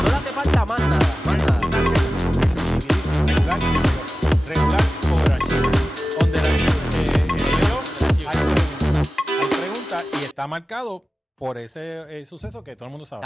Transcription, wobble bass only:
Already playing: E1
0.44 D2
0.77 D2
1.24 D2
1.48 E1
1.72 E1
2.10 F1
2.57 E1
3.04 D2
3.37 E1
3.61 E1
4.22 D2
4.55 D2
5.02 D2
5.26 E1
5.50 E1
6.35 D2
6.58 E1
6.68 E1
7.06 E1
7.15 E1
7.39 E1
8.00 D2
8.33 D2
8.80 D2

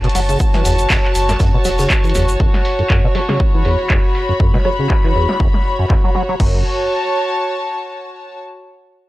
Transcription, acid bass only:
0.04 B2
0.15 F#3
0.29 C#3
0.54 E3
0.65 E2
0.90 F#1
1.29 F#2
1.40 F#2
1.54 B2
1.65 F#3
1.79 C#3
2.04 E3
2.15 E2
2.40 F#1
2.79 F#2
2.90 F#2
3.04 B2
3.15 F#3
3.29 C#3
3.54 E3
3.65 E2
3.90 F#1
4.29 F#2
4.40 F#2
4.54 B2
4.65 F#3
4.79 C#3
5.04 E3
5.15 E2
5.40 F#1
5.79 F#2
5.90 F#2
6.04 F#3
6.15 F#3
6.29 F#3
6.40 F#2

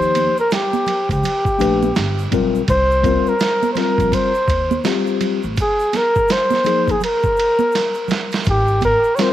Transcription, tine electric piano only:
Already playing: F3 A#3 D#4 G4
1.58 A3 D4 G4 B4
2.32 G3 C4 F4 A#4
3.03 G3 C4 F4 A#4
3.76 G3 C4 F4 A#4
4.84 G3 C4 F4 G4
6.64 F3 A#3 D#4 G#4
9.18 G3 C4 F4 A#4

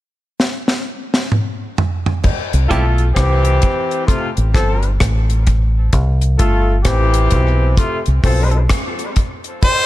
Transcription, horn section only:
2.69 A3 F4 A4
3.15 E3 C4 G4
4.08 C3 A3 F4
4.55 F3 C4 A4
6.39 A3 F4 A4
6.84 E3 C4 G4
7.78 C3 A3 F4
8.25 F3 C4 A4

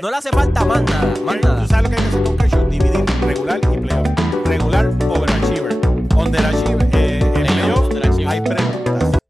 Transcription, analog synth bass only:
0.33 E1
0.75 B1
0.88 G1
1.43 A1
1.70 G1
1.98 G1
2.26 D#1
2.53 E1
2.95 G1
3.08 B1
3.63 B1
3.90 D2
4.18 E2
4.45 E2
4.60 A#1
4.73 B1
5.15 D2
5.28 A1
5.83 B1
6.11 A1
6.38 A1
6.66 A#1
6.93 B1
7.35 D2
7.48 F#2
8.04 F#2
8.31 A2
8.59 B2
8.86 B2
9.01 D#2
9.14 E1

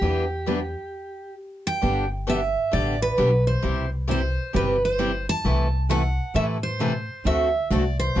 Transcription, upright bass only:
0.02 E2
1.83 G1
2.73 A1
3.18 B1
3.64 C2
4.55 G1
5.45 C2
6.35 A2
7.25 D2
7.71 C2
8.16 B1

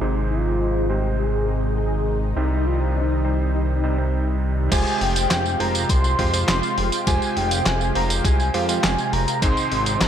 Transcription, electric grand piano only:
0.01 G#2 G#3 C4 D#4 C5
0.89 G#2 G#3 C4 D#4 C5
2.36 C3 G3 C4 D#4 C5
3.25 C3 G3 C4 D#4 C5
3.84 C3 G3 C4 D#4 C5
3.98 C3 G3 C4 D#4 C5
4.72 G#3 F4 G4 C5
5.60 G#3 F4 G4 C5
6.19 G#3 F4 G4 C5
6.33 G#3 F4 G4 C5
7.07 G#3 F4 G4 C5
7.95 G#3 F4 G4 C5
8.54 G#3 F4 G4 C5
8.69 G#3 F4 G4 C5
9.42 G#2 G#3 C4 D#4 C5

